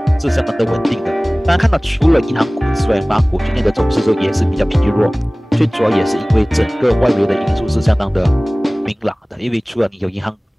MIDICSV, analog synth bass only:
0, 0, Header, 1, 2, 480
1, 0, Start_track
1, 0, Tempo, 779221
1, 45, Time_signature, 4, 2, 24, 8
1, 5478, End_track
2, 0, Start_track
2, 0, Title_t, "Analog synth bass"
2, 0, Program_c, 0, 38
2, 44, Note_on_c, 0, 39, 42
2, 146, Note_off_c, 0, 39, 0
2, 172, Note_on_c, 0, 39, 86
2, 251, Note_off_c, 0, 39, 0
2, 412, Note_on_c, 0, 34, 95
2, 491, Note_off_c, 0, 34, 0
2, 764, Note_on_c, 0, 27, 91
2, 855, Note_off_c, 0, 27, 0
2, 893, Note_on_c, 0, 39, 86
2, 972, Note_off_c, 0, 39, 0
2, 1133, Note_on_c, 0, 31, 81
2, 1212, Note_off_c, 0, 31, 0
2, 1243, Note_on_c, 0, 36, 87
2, 1334, Note_off_c, 0, 36, 0
2, 1612, Note_on_c, 0, 36, 82
2, 1692, Note_off_c, 0, 36, 0
2, 1853, Note_on_c, 0, 31, 99
2, 1932, Note_off_c, 0, 31, 0
2, 1963, Note_on_c, 0, 29, 92
2, 2272, Note_off_c, 0, 29, 0
2, 2332, Note_on_c, 0, 36, 89
2, 2412, Note_off_c, 0, 36, 0
2, 2685, Note_on_c, 0, 41, 91
2, 2775, Note_off_c, 0, 41, 0
2, 2813, Note_on_c, 0, 29, 81
2, 2892, Note_off_c, 0, 29, 0
2, 2924, Note_on_c, 0, 34, 41
2, 3026, Note_off_c, 0, 34, 0
2, 3052, Note_on_c, 0, 34, 81
2, 3132, Note_off_c, 0, 34, 0
2, 3165, Note_on_c, 0, 34, 89
2, 3255, Note_off_c, 0, 34, 0
2, 3294, Note_on_c, 0, 46, 44
2, 3383, Note_off_c, 0, 46, 0
2, 3405, Note_on_c, 0, 46, 100
2, 3495, Note_off_c, 0, 46, 0
2, 3884, Note_on_c, 0, 39, 43
2, 3987, Note_off_c, 0, 39, 0
2, 4013, Note_on_c, 0, 39, 91
2, 4092, Note_off_c, 0, 39, 0
2, 4254, Note_on_c, 0, 34, 93
2, 4332, Note_off_c, 0, 34, 0
2, 4605, Note_on_c, 0, 27, 89
2, 4695, Note_off_c, 0, 27, 0
2, 4734, Note_on_c, 0, 39, 83
2, 4813, Note_off_c, 0, 39, 0
2, 4973, Note_on_c, 0, 31, 82
2, 5052, Note_off_c, 0, 31, 0
2, 5084, Note_on_c, 0, 36, 86
2, 5175, Note_off_c, 0, 36, 0
2, 5452, Note_on_c, 0, 43, 96
2, 5478, Note_off_c, 0, 43, 0
2, 5478, End_track
0, 0, End_of_file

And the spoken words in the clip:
是相当的稳定的。大家看到，除了银行股之外，马股最近的走势候也是比较疲弱。最主要也是因为整个外围的因素是相当的明朗的，因为除了你有银行